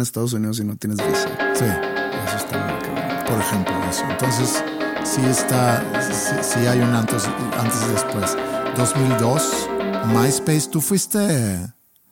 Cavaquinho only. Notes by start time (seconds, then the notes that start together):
0.99 G4 C5 F5 G#5
1.13 C5 F5 G#5
1.26 muted cavaquinho stroke
1.39 C5 F5 G#5
1.55 G4 C5 F5 G#5
1.70 C5 F5 G#5
1.96 C5 F5 G#5
2.12 F4 C5 C#5 F5
2.26 C5 C#5 F5
2.39 muted cavaquinho stroke
2.53 C5 C#5 F5
2.68 F4 C5 C#5 F5
2.96 F4 C5 C#5 F5
3.09 C5 C#5 F5
3.25 G#4 C#5 F5 A#5
3.40 C#5 F5 A#5
3.53 muted cavaquinho stroke
3.66 C#5 F5 A#5
3.82 G#4 C#5 F5 A#5
3.97 C#5 F5 A#5
4.23 C#5 F5 A#5
4.39 D#4 G#4 C#5 D#5
4.54 G#4 C#5 D#5
4.67 muted cavaquinho stroke
4.80 G#4 C#5 D#5
4.96 D#4 G#4 C#5 D#5
5.24 D#4 G#4 C#5 D#5
5.37 G#4 C#5 D#5
5.53 G4 C5 D#5 G#5
5.67 C5 D#5 G#5
5.81 muted cavaquinho stroke
5.94 C5 D#5 G#5
6.10 G4 C5 D#5 G#5
6.25 C5 D#5 G#5
6.50 C5 D#5 G#5
6.67 F4 G4 B4 D5
6.81 G4 B4 D5
6.94 muted cavaquinho stroke
7.08 G4 B4 D5
7.24 F4 G4 B4 D5
7.52 F4 G4 B4 D5
7.65 G4 B4 D5
7.81 E4 A#4 C5 E5
7.96 A#4 C5 E5
8.08 muted cavaquinho stroke
8.22 A#4 C5 E5
8.38 E4 A#4 C5 E5
8.53 A#4 C5 E5
8.79 A#4 C5 E5
8.95 E4 A#4 C5 E5
9.10 A#4 C5 E5
9.23 muted cavaquinho stroke
9.36 A#4 C5 E5
9.52 E4 A#4 C5 E5
9.80 E4 A#4 C5 E5
9.93 A#4 C5 E5
10.09 G4 C5 F5 G#5